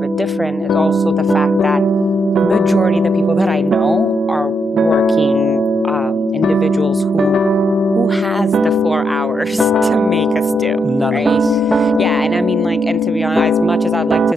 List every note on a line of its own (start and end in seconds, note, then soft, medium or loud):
0.00 0.69 G3 medium
0.00 0.69 D4 medium
0.00 0.70 E4 medium
0.00 0.70 B4 medium
0.69 1.06 G3 medium
0.69 1.06 D4 medium
0.69 1.06 E4 medium
0.69 1.06 B4 medium
1.29 1.48 G3 medium
1.29 1.48 D4 medium
1.29 1.48 E4 medium
1.29 1.48 B4 medium
1.59 2.06 G3 medium
1.59 2.06 E4 medium
1.59 2.06 F#4 medium
1.59 2.06 D5 medium
2.35 2.45 G3 medium
2.35 2.45 E4 medium
2.35 2.45 F#4 medium
2.35 2.46 B4 medium
2.52 3.24 G3 medium
2.52 3.25 E4 medium
2.52 3.25 F#4 medium
2.52 3.25 D5 medium
3.71 4.56 A3 medium
3.71 4.56 E4 medium
3.71 4.57 F#4 medium
3.71 4.57 C#5 medium
4.76 4.86 A3 medium
4.76 4.87 E4 medium
4.76 4.87 F#4 medium
4.76 4.87 C#5 medium
4.92 5.65 A3 medium
4.92 5.66 E4 medium
4.92 5.66 F#4 medium
4.92 5.66 C#5 medium
6.43 6.89 G3 medium
6.43 6.89 E4 medium
6.43 6.89 F#4 medium
6.43 6.90 D5 loud
7.18 7.28 G3 medium
7.18 7.28 E4 medium
7.18 7.28 F#4 medium
7.18 7.28 D5 medium
7.33 8.07 G3 medium
7.33 8.07 E4 medium
7.33 8.07 F#4 medium
7.33 8.07 D5 medium
8.53 9.39 A3 medium
8.53 9.39 D4 medium
8.53 9.39 G4 medium
8.53 9.39 B4 loud
9.58 9.69 A3 medium
9.58 9.69 D4 medium
9.58 9.70 G4 medium
9.58 9.70 B4 loud
9.74 10.48 A3 medium
9.74 10.48 D4 medium
9.74 10.48 G4 medium
9.74 10.49 B4 medium
11.25 11.53 A3 medium
11.25 11.53 C#4 medium
11.25 11.54 D4 medium
11.25 11.54 B4 medium
11.71 12.44 A3 medium
11.71 12.44 C#4 medium
11.71 12.44 D4 medium
11.71 12.45 B4 medium
13.36 13.97 A3 medium
13.36 13.97 C#4 medium
13.36 13.97 G4 medium
13.36 13.97 B4 medium
14.11 14.32 A3 medium
14.11 14.32 C#4 medium
14.11 14.32 G4 medium
14.11 14.32 B4 loud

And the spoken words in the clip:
bit different is also the fact that majority of the people that I know are working um, individuals who who has the four hours to make a stew? None right? of us. Yeah. And I mean, like, and to be honest, as much as I'd like to